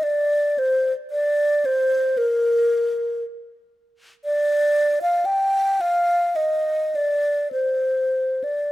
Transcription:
X:1
M:4/4
L:1/16
Q:1/4=56
K:Dphr
V:1 name="Alto flute"
d2 c z d2 c2 B4 z4 | [K:Cdor] d3 f g2 f2 e2 d2 c3 d |]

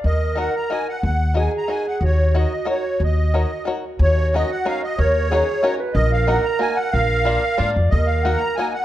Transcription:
X:1
M:3/4
L:1/8
Q:1/4=183
K:Ebm
V:1 name="Accordion"
e2 g b a g | g2 a b a g | d2 e2 d2 | e4 z2 |
d2 e g f e | d4- d z | e f g b a g | f4- f z |
e f g b a g |]
V:2 name="Clarinet"
B6 | z2 A4 | G6- | G4 G2 |
G6 | B2 A2 G c | B6 | B4 =d2 |
B6 |]
V:3 name="Five-string banjo"
z2 [EGBe] z [EGBe] z | z2 [EGBe] z [EGBe] z | z2 [EGBd] z [EGBd] z | z2 [EGBd] z [EGBd] z |
z2 [DEGBd] z [DEGBd] z | z2 [DEGBd] z [DEGBd] z | z2 [B,EGBe] z [B,EGBe] z | z2 [B,=DFB=d] z [B,DFBd] z |
z2 [B,EGBe] z [B,EGBe] z |]
V:4 name="Upright bass" clef=bass
E,,4 z2 | E,,4 z2 | E,,4 z2 | E,,4 z2 |
E,,4 z2 | E,,4 z2 | B,,,4 z2 | B,,,4 A,, F,, |
E,,4 z2 |]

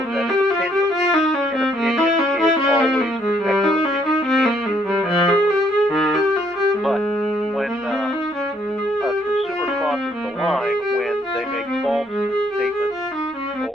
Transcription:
X:1
M:4/4
L:1/16
Q:1/4=71
K:Cphr
V:1 name="Viola"
B, G F G F E D C B, =E D E D C B, A, | [K:Ab] G, E D E C B, A, G, F, A G A E, G F G | A,4 B, C E D A, A G A F D C B, | [K:Fm] F, A G A F D C B, A, A G A F E D C |]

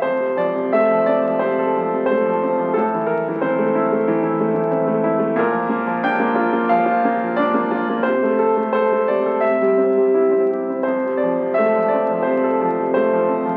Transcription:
X:1
M:4/4
L:1/16
Q:1/4=89
K:F
V:1 name="Upright piano"
c2 d2 e2 d2 c4 c4 | A2 B2 c8- c2 z2 | B4 g4 f4 d4 | c4 c2 d2 e6 z2 |
c2 d2 e2 d2 c4 c4 |]
V:2 name="Upright piano"
F,, C, F, C, A, F, C F, C, A F, C, A, F, C F, | A,, E,2 E, C A, E A, E, E A, E, C A, E A, | B,, F, B, F, D B, F B, F, F B, F, D B, F B, | C, A, A A, A A, C, A C, G, C G, E C G C |
F,, C, F, C, A, F, C F, C, A F, C, A, F, C F, |]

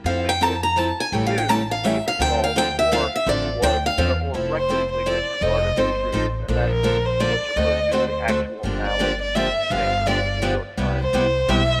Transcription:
X:1
M:3/4
L:1/16
Q:"Swing" 1/4=168
K:Dm
V:1 name="Steel-string acoustic guitar"
f2 g2 a2 b2 a2 ^g2 | (3g2 f2 g2 a2 f2 e2 f2 | g2 f2 g2 e2 f2 e2 | d4 g2 f4 z2 |
z12 | z12 | z12 | z12 |
z12 | z12 | z12 |]
V:2 name="Violin"
z12 | z12 | z12 | z12 |
z2 c4 c2 d4 | _e4 c4 z4 | z2 B4 c2 d4 | _e4 c4 z4 |
z2 d4 d2 e4 | f4 d4 z4 | z2 c6 e2 z2 |]
V:3 name="Steel-string acoustic guitar"
[F,CEA]2 z2 [F,CEA] z3 [F,CEA] z3 | [^C,E,A,^CG]2 z2 [C,E,A,CG] z3 [C,E,A,CG] z3 | [D,F,CDA]2 z2 [D,F,CDA] z3 [D,F,CDA] z3 | [D,F,CDA]2 z2 [D,F,CDA] z3 [D,F,CDA] z3 |
[F,CEA]2 z2 [F,CEA] z3 [F,CEA] z3 | [F,C_EA]2 z2 [F,CEA] z3 [F,CEA] z3 | [D,F,B,DA]2 z2 [D,F,B,DA] z3 [D,F,B,DA] z3 | [D,A,C^FA]2 z2 [D,A,CFA] z3 [D,A,CFA] z3 |
[D,F,B,DG]2 z2 [D,F,B,DG] z3 [D,F,B,DG] z3 | [D,F,=B,DG]2 z2 [D,F,B,DG] z3 [D,F,B,DG] z3 | [C,G,=B,EG]2 z2 [C,G,B,EG] z3 [C,G,B,EG] z3 |]
V:4 name="Steel-string acoustic guitar"
[F,CEA]2 z2 [F,CEA] z3 [F,CEA] z3 | [E,G,^CEA]2 z2 [E,G,CEA] z3 [E,G,CEA] z3 | [D,F,CDA]2 z2 [D,F,CDA] z3 [D,F,CDA] z3 | [D,F,CDA]2 z2 [D,F,CDA] z3 [D,F,CDA] z3 |
[F,CEA]2 z2 [F,CEA] z3 [F,CEA] z3 | [F,C_EA]2 z2 [F,CEA] z3 [F,CEA] z3 | [D,F,B,DA]2 z2 [D,F,B,DA] z3 [D,F,B,DA] z3 | [D,A,C^FA]2 z2 [D,A,CFA] z3 [D,A,CFA] z3 |
[D,F,B,DG]2 z2 [D,F,B,DG] z3 [D,F,B,DG] z3 | [D,F,=B,DG]2 z2 [D,F,B,DG] z3 [D,F,B,DG] z3 | [C,G,=B,EG]2 z2 [C,G,B,EG] z3 [C,G,B,EG] z3 |]
V:5 name="Upright bass" clef=bass
F,,12 | A,,,12 | D,,12 | A,,,4 D,,4 E,,4 |
F,,,12 | F,,,4 G,,,4 A,,,4 | B,,,12 | D,,12 |
G,,,12 | G,,,12 | C,,4 C,,4 =B,,,4 |]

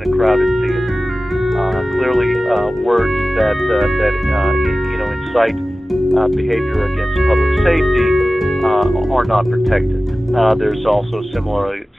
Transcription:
X:1
M:7/4
L:1/16
Q:1/4=144
K:F#
V:1 name="Oboe"
z2 A4 G2 F2 E2 F4 A8- A2 z2 | c4 d4 c4 c4 A8 z4 | z6 c2 c2 d2 c4 d2 d2 c4 c3 z | z24 z4 |]
V:2 name="Kalimba"
F2 F4 E2 D4 F2 G2 G2 F2 F2 A2 G2 F2 | D2 C4 F2 D4 C2 F4 C4 D2 C4 | F2 F4 D2 C4 F2 G2 G2 F2 F2 A2 G2 F2 | E2 D4 F2 D4 C2 F4 D4 E2 D4 |]
V:3 name="Upright bass" clef=bass
F,,,4 A,,,4 F,,,4 A,,,4 F,,,4 A,,,2 z2 F,,,2 z2 | F,,,4 C,,4 F,,,4 C,,4 F,,,4 C,,2 z2 F,,,2 z2 | F,,,4 C,,4 F,,,4 C,,4 F,,,4 C,,2 z2 F,,,2 z2 | F,,,4 A,,,4 F,,,4 A,,,4 F,,,4 A,,,2 z2 F,,,2 z2 |]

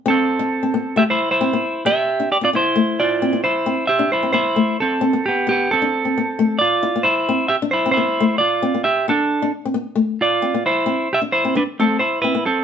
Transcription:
X:1
M:4/4
L:1/16
Q:1/4=133
K:C
V:1 name="Clean electric guitar"
[CA]8 [Ge] [Ec]2 [Ec]4- [Ec] | [Ge]4 [Gd] [Fd] [Ec]4 [Fd]4 [Ec]2- | [Ec]2 [Ge]2 [Ec]2 [Ec]4 [CA]4 [B,G]2 | [B,G]2 [CA]8 [Fd]4 [Ec]2- |
[Ec]2 [Ge]2 [Ec]2 [Ec]4 [Fd]4 [Ge]2 | [DA]4 z6 [Fd]4 [Ec]2- | [Ec]2 [Ge]2 [Ec]2 [DB]2 [CA]2 [Ec]2 [EB]2 [CA]2 |]
V:2 name="Nylon-string guitar"
C2 z3 C B,2 A,2 z2 C B,2 z | z3 D2 C B,2 A,2 z2 C B,2 z | C2 z D2 C B,2 A,2 z2 C B,2 z | B,2 z D2 C B,2 A,2 z2 E B,2 z |
C2 z D2 C B,2 A,2 z2 C B,2 z | B,2 z D2 C B,2 A,2 z2 C B,2 z | C2 z D2 C B,2 A,2 z2 C B,2 z |]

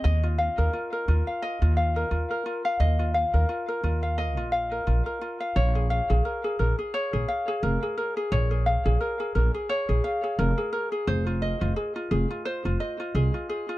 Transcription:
X:1
M:4/4
L:1/16
Q:"Swing 16ths" 1/4=87
K:Bbdor
V:1 name="Ukulele"
e F f B F B F f e F f B F B F f | e F f B F B F f e F f B F B F f | d A f A B A B A d A f A B A B A | d A f A B A B A d A f A B A B A |
c F e F A F A F c F e F A F A F |]
V:2 name="Upright bass" clef=bass
E,,2 z E,, z2 E,, z2 E,,2 z E,, z3 | E,,2 z E,, z2 E,,3 B,,,2 z B,,, z3 | B,,,2 z B,,, z2 B,,, z2 B,,, z2 F,,, z3 | B,,,2 z B,,, z2 B,,, z2 B,,, z2 F,,, z3 |
F,,,2 z F,,, z2 F,,, z2 F,,, z2 C,, z3 |]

